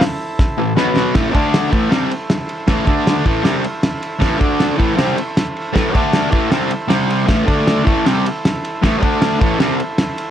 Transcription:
Already playing: E4 A4 C5
0.01 snare, open hi-hat
0.39 kick, snare
0.58 A2 E3
0.75 B2 F#3 B3 F#4 B4, snare
0.96 snare
1.15 A2 E3 A3, kick, snare, ride
1.31 D3 A3 D4 A4 D5, kick, ride
1.54 snare, ride
1.69 A2 E3 E4 A4
1.73 A3 C5, kick, ride
1.90 C3 G3 C4, snare, ride
2.11 ride
2.30 snare, ride
2.49 ride
2.68 A2 E3 A3, kick, snare, ride
2.86 D3 A3 D4 A4 D5, kick, ride
3.07 snare, ride
3.25 A2 E3 A3 E4 A4, kick, ride
3.30 C5
3.43 C3 G3 C4, snare, ride
3.64 ride
3.83 snare, ride
4.02 ride
4.19 A2 E3 A3, kick, snare, ride
4.38 D3 A3 D4 A4 D5, kick, ride
4.60 snare, ride
4.76 A2 E3 A3 E4 A4, kick, ride
4.81 C5
4.96 C3 G3 C4, snare, ride
5.18 ride
5.37 snare, ride
5.56 ride
5.73 A2 E3 A3, kick, snare, ride
5.93 D3 A3 D4 A4 D5, kick, ride
6.13 snare, ride
6.30 A2 E3 A3 E4 A4, kick, ride
6.34 C5
6.51 C3 G3 C4, snare, ride
6.71 ride
6.88 C3 G3 C4 G4 C5, snare, ride
7.10 ride
7.27 A2 E3 A3, kick, snare, ride
7.46 D3 A3 D4 A4 D5, kick, ride
7.68 snare, ride
7.84 A2 E3 A3 E4 A4, kick, ride
7.88 C5
8.06 C3 G3 C4, snare, ride
8.26 ride
8.45 snare, ride
8.65 ride
8.82 A2 E3 A3, kick, snare, ride
8.99 D3 A3 D4 A4 D5, kick, ride
9.22 snare, ride
9.37 A2 E3 A3 E4 A4, kick
9.42 C5, ride
9.58 C3 G3 C4, snare, ride
9.80 ride
9.98 snare, ride
10.18 ride

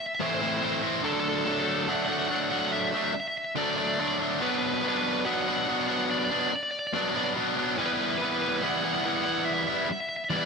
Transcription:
0.06 E5
0.15 E5
0.19 A2 E3 A3 C4 E4 C5
0.27 C5
0.35 C5
0.40 A3 C4 E4 C5
0.49 C5
0.57 C5
0.62 E3 A3 C4 E4 C5
0.72 C5
0.82 A3 C4 E4
1.03 D3 F#3 A3 D4 A4
1.13 A4
1.20 A4
1.28 A4
1.35 A4
1.44 D3 F#3 A3 A4
1.48 D4 A4
1.60 A4
1.68 A4
1.75 A4
1.83 A4
1.87 D3 F#3 A3 D4 F#5
1.96 F#5
2.05 D4 F#5
2.10 F#3 A3 F#5
2.19 F#5
2.28 D3 F#3 A3 D4 F#5
2.35 F#5
2.44 F#5
2.51 F#3 A3 D4 F#5
2.59 F#5
2.67 F#5
2.73 E5
2.81 E5
2.88 E5
2.93 F#3 A3 D4
2.97 E5
3.04 E5
3.12 E5, muted distorted electric guitar stroke
3.20 E5
3.28 E5
3.38 E5
3.45 E5
3.56 D3 F#3 A3 D4 D5
3.65 D5
3.71 D5
3.77 F#3 A3 D4 D5
3.87 D5
3.94 D5
3.98 D3 F#3 A3 D4 D5
4.08 D5
4.19 F#3 A3 D4
4.41 B2 F#3 B3 D4 B4
4.50 B4
4.58 B4
4.66 B4
4.73 B4
4.81 B2 F#3 B3 B4
4.86 D4 B4
4.97 B4
5.03 B4
5.13 B4
5.21 B4
5.25 B2 F#3 B3 D4 F#5
5.33 F#5
5.42 F#5
5.47 F#3 B3 D4 F#5
5.56 F#5
5.66 B2 F#3 B3 F#5
5.70 D4 F#5
5.80 F#5
5.88 F#3 B3 D4 F#5
5.96 F#5
6.04 F#5
6.10 D5
6.18 D5
6.25 D5
6.30 F#3 B3 D4 D5
6.40 D5
6.49 D5, muted distorted electric guitar stroke
6.56 D5
6.63 D5
6.71 D5
6.79 D5
6.87 D5
6.93 B2 F#3 B3 D4 D5
7.01 D5
7.09 D5
7.14 F#3 B3 D4 D5
7.24 D5
7.35 B2 F#3 B3 D4
7.57 F#3 B3 D4
7.78 E3 G3 B3 E4 B4
7.86 B4
7.93 B4
8.02 B4
8.09 B4
8.18 E3 G3 B3 B4
8.22 E4 B4
8.33 B4
8.42 B4
8.49 B4
8.57 B4
8.61 E3 G3 B3 E4 F#5
8.69 F#5
8.77 F#5
8.83 G3 B3 E4 F#5
8.93 F#5
9.01 E3 G3 F#5
9.05 B3 E4 F#5
9.17 F#5
9.24 G3 B3 E4 F#5
9.32 F#5
9.40 F#5
9.46 E5
9.54 E5
9.62 E5
9.68 G3 B3 E4 E5
9.77 E5
9.85 E5
9.89 E5, muted distorted electric guitar stroke
10.01 E5
10.09 E5
10.17 E5
10.24 E5
10.29 E3 G3 B3 E4 D5
10.36 D5

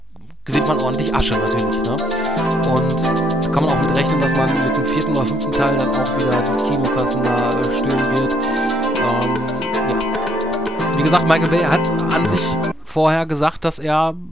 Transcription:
0.52 A3 E4 F4 G4 C5, shaker
0.66 shaker
0.79 shaker
0.93 shaker
1.06 shaker
1.19 shaker
1.31 A3 E4 F4 G4 C5, shaker
1.46 shaker
1.58 shaker
1.72 shaker
1.85 shaker
1.98 D5 F5, shaker
2.11 F5 A5, shaker
2.24 E5 G5, shaker
2.36 E3 A3 C4 E4 G4 B4, shaker
2.45 C5
2.51 shaker
2.63 shaker
2.77 shaker
2.90 shaker
3.02 E3 A3 C4 E4 G4 D5, shaker
3.16 shaker
3.30 shaker
3.43 shaker
3.57 shaker
3.67 E3 A3 C4 E4 G4 C5, shaker
3.83 shaker
3.95 shaker
4.09 A5 C6, shaker
4.21 G5 A5, shaker
4.35 E5 G5, shaker
4.47 A3 D4 E4 F4 B4 C6, shaker
4.56 C5
4.62 shaker
4.74 shaker
4.88 shaker
5.01 shaker
5.15 shaker
5.27 shaker
5.41 shaker
5.52 A3 D4 E4 F4 C5, shaker
5.67 shaker
5.79 D5, shaker
5.93 D5 F5, shaker
6.05 C5 E5, shaker
6.19 A4 C5, shaker
6.31 A3 D4 F4 G4 B4, shaker
6.45 shaker
6.59 shaker
6.72 shaker
6.84 A#3 D4 E4 G4 C5, shaker
6.98 shaker
7.11 shaker
7.23 A#3 D4 E4 G4 C5, shaker
7.38 shaker
7.51 shaker
7.64 shaker
7.78 shaker
7.89 A#3 D4 E4 G4 A#4, shaker
7.98 C5
8.04 shaker
8.16 shaker
8.30 shaker
8.43 G5 A#5, shaker
8.56 E5 G5, shaker
8.69 C5 E5, shaker
8.83 A4 C5, shaker
8.94 A3 E4 F4 G4 C5, high agogo, shaker
9.09 shaker
9.22 high agogo, shaker
9.36 cross-stick, shaker
9.48 low woodblock, shaker
9.62 high agogo, shaker
9.73 A3 E4 F4 G4 C5, shaker
9.89 shaker
10.01 high agogo, shaker
10.13 A3 E4 F4 G4 C#5, cross-stick, shaker
10.22 D5
10.27 cross-stick, high agogo, shaker
10.40 shaker
10.53 low woodblock, shaker
10.66 cross-stick, high agogo, shaker
10.78 E3 A3 C4 E4 G4 C5, shaker
10.93 shaker
11.06 high agogo, shaker
11.19 shaker
11.32 high agogo, shaker
11.45 E3 A3 C4 E4 G4 C5, cross-stick, shaker
11.58 low woodblock, shaker
11.72 high agogo, shaker
11.85 shaker
11.99 shaker
12.10 E3 A3 C4 E4 G4 C5, high agogo, shaker
12.25 cross-stick, shaker
12.37 cross-stick, high agogo, shaker
12.51 shaker
12.63 G5, low woodblock, shaker

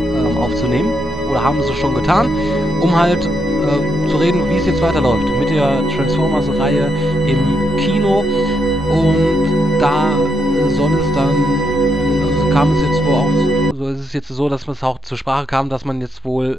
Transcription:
Already playing: C#2 F3 A#3 D#4 G#4 C#5 B5 B6
0.48 D#3
0.81 G#3
1.61 C#4 F#4
1.90 B4

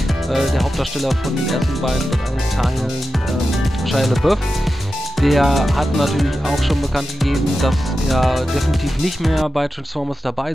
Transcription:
0.09 E2 E4 G4 D5, kick, closed hi-hat, shaker
0.22 shaker
0.34 E4 G4 D5, open hi-hat
0.47 D2, closed hi-hat, shaker
0.60 kick, snare, closed hi-hat, shaker
0.73 E1, snare, closed hi-hat, shaker
0.86 open hi-hat
0.99 closed hi-hat, shaker
1.10 E4 G4 E5, kick, closed hi-hat, shaker
1.23 E3 G3 B3 D4 F#4, cross-stick, closed hi-hat, shaker
1.36 F#5, muted clean electric guitar stroke, open hi-hat
1.49 E3 G3 B3 D4 E4 G4 A4 D5, closed hi-hat, shaker
1.62 E5, kick, snare, closed hi-hat, shaker
1.75 shaker
1.87 E1 D5, open hi-hat
2.01 cross-stick, closed hi-hat, shaker
2.12 A1 G4 A4 C5, kick, closed hi-hat, shaker
2.26 shaker
2.38 G4 A4 C5, open hi-hat
2.51 G1, closed hi-hat, shaker
2.63 kick, snare, closed hi-hat, shaker
2.76 A2, closed hi-hat, shaker
2.89 open hi-hat
3.02 closed hi-hat, shaker
3.14 E2 G4 A4 B4, kick, closed hi-hat, shaker
3.27 G3 A3 B3 C4 E4, cross-stick, closed hi-hat, shaker
3.39 D2, muted clean electric guitar stroke, open hi-hat
3.52 A1 G3 A3 C4 G4 A4 D5, closed hi-hat, shaker
3.65 kick, snare, closed hi-hat, shaker
3.78 E2, shaker
3.91 A2, open hi-hat
4.04 A2, cross-stick, closed hi-hat, shaker
4.15 G1 F#4 A4 B4, kick, closed hi-hat, shaker
4.30 shaker
4.41 F#4 A4 B4, open hi-hat
4.54 D1, closed hi-hat, shaker
4.67 kick, snare, closed hi-hat, shaker
4.80 G2, closed hi-hat, shaker
4.92 A5, open hi-hat
5.04 closed hi-hat, shaker
5.17 D2 F#4 A4 B4 G5, kick, closed hi-hat, shaker
5.30 G3 A3 B3 D4 F#4, cross-stick, closed hi-hat, shaker
5.43 B1 F#5, muted clean electric guitar stroke, open hi-hat
5.55 G1 G3 A3 B3 D4 F#4 A4 D5, closed hi-hat, shaker
5.68 E5, kick, snare, closed hi-hat, shaker
5.81 D2, shaker
5.94 G2 D5, open hi-hat
6.07 G2, cross-stick, closed hi-hat, shaker
6.19 D2 D4 F#4 C5, kick, closed hi-hat, shaker
6.33 shaker
6.44 D4 F#4 C5, open hi-hat
6.57 C2, closed hi-hat, shaker
6.70 kick, snare, closed hi-hat, shaker
6.83 D1, closed hi-hat, shaker
6.96 open hi-hat
7.09 closed hi-hat, shaker
7.21 A1 D4 F#4 C5, kick, closed hi-hat, shaker
7.34 E3 A3 C4 D4 F#4, cross-stick, closed hi-hat, shaker
7.46 F#2, muted clean electric guitar stroke, open hi-hat
7.59 D2 E3 A3 C4 D4 F#4 C5 B5, closed hi-hat, shaker
7.72 kick, snare, closed hi-hat, shaker
7.85 A1, shaker
7.97 D1, open hi-hat
8.10 D1, cross-stick, closed hi-hat, shaker
8.22 E2 E4 G4 D5, kick, closed hi-hat, shaker
8.36 closed hi-hat, shaker
8.48 E4 G4 E5, open hi-hat
8.61 D2, closed hi-hat, shaker
8.74 kick, snare, closed hi-hat, shaker
8.86 E1, snare, closed hi-hat, shaker
8.99 open hi-hat
9.12 closed hi-hat, shaker
9.24 B1 E4 G4 A4, kick, closed hi-hat, shaker
9.37 E3 G3 B3 D4 F#4, cross-stick, closed hi-hat, shaker

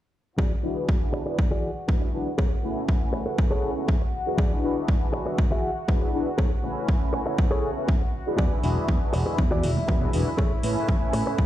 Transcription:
0.38 E3 F#4 G#4 D5 F#5, kick
0.63 D4 E4 F#4 G#4 B4, muted clean electric guitar stroke
0.89 kick
1.13 muted clean electric guitar stroke
1.26 D4 E4 F#4 G#4 B4, muted clean electric guitar stroke
1.38 muted clean electric guitar stroke, kick
1.51 E3 F#4 G#4 D5
1.88 D4 E4 F#4 G#4 B4, muted clean electric guitar stroke, kick
2.01 muted clean electric guitar stroke
2.13 D4 E4 F#4 G#4 B4
2.38 G#4 A4 C#5, kick
2.63 A3 C#4 E4 B4 G#5, muted clean electric guitar stroke
2.89 kick
3.13 muted clean electric guitar stroke
3.26 C#4 E4 A4 B4 G#5, muted clean electric guitar stroke
3.38 muted clean electric guitar stroke, kick
3.51 G#4 A4 C#5
3.76 C#4 E4 G#4 A4 B4
3.88 muted clean electric guitar stroke, kick
4.01 muted clean electric guitar stroke
4.26 D4 E4 F#4 G#4 B4
4.38 E3 F#4 G#4 D5, kick
4.62 D4 E4 F#4 G#4 B4, muted clean electric guitar stroke
4.88 kick
5.13 muted clean electric guitar stroke
5.26 D4 E4 F#4 G#4 B4, muted clean electric guitar stroke
5.38 muted clean electric guitar stroke, kick
5.51 E3 F#4 G#4 E5
5.88 D4 E4 F#4 G#4 B4, muted clean electric guitar stroke, kick
6.01 muted clean electric guitar stroke
6.13 D4 E4 F#4 G#4 B4
6.38 G#4 A4 C#5, kick
6.63 A3 C#4 E4 B4 G#5, muted clean electric guitar stroke
6.88 kick
7.13 muted clean electric guitar stroke
7.26 C#4 E4 A4 B4 G#5, muted clean electric guitar stroke
7.38 muted clean electric guitar stroke, kick
7.51 G#4 A4 C#5
7.76 C#4 E4 G#4 A4 B4
7.88 muted clean electric guitar stroke, kick
8.01 muted clean electric guitar stroke
8.26 D4 E4 F#4 G#4 B4
8.38 E2 E4 F#4 G#4 D5 E5, kick
8.51 tambourine
8.62 E1 D4 E4 F#4 G#4 B4, muted clean electric guitar stroke, open hi-hat, tambourine
8.77 muted fingered electric bass stroke
8.88 E2, kick
9.02 tambourine
9.13 E1, muted clean electric guitar stroke, open hi-hat
9.26 D4 E4 F#4 G#4 B4, muted clean electric guitar stroke
9.38 E2, muted clean electric guitar stroke, kick
9.51 F#4 G#4 D5, high conga
9.63 E1, open hi-hat, tambourine
9.76 muted fingered electric bass stroke, tambourine, low conga
9.88 E2 D4 E4 F#4 G#4 B4, muted clean electric guitar stroke, kick, tambourine
10.01 muted clean electric guitar stroke, tambourine, low conga
10.13 E1 D4 E4 F#4 G#4 B4, open hi-hat, tambourine
10.27 tambourine
10.38 A1 G#4 A4 C#5, kick
10.52 tambourine
10.62 A2 A3 C#4 E4 B4 G#5, muted clean electric guitar stroke, open hi-hat, tambourine
10.76 muted fingered electric bass stroke
10.88 A1, kick
11.13 A2, muted clean electric guitar stroke, open hi-hat, tambourine
11.26 C#4 E4 A4 B4 G#5, muted clean electric guitar stroke
11.38 A1, muted clean electric guitar stroke, kick, tambourine

